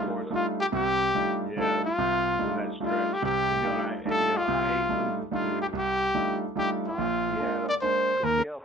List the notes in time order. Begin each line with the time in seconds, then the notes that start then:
Already playing: G3 A3 D4 D#4 F4
0.30 G3 A3 D4 D#4 F4
0.35 F4
0.60 G4
0.72 C2 C3 G4
1.14 G3 A3 D4 D#4 F4
1.57 G3 A3 D4 D#4 F4 A4
1.85 F4
1.98 C2 C3
2.39 G3 A3 D4 D#4 F4
2.80 G3 A3 D4 D#4 F4
2.85 F4
3.14 G4
3.22 C2 C3 G4
3.63 G3 A3 D4 D#4 F4
4.05 G3 A3 D4 D#4 F4
4.10 A4
4.37 F4
4.48 C2 C3
4.89 G3 A3 D4 D#4 F4
5.31 G3 A3 D4 D#4 F4
5.62 G4
5.73 C2
5.78 G4
6.14 G3 A3 D4 D#4 F4
6.56 G3 A3 D4 D#4 F4 G4
6.88 F4
6.98 A#1
7.40 G#3 A#3 D4
7.69 D5
7.81 G#3 A#3 D4 C5
8.23 D#2 A#4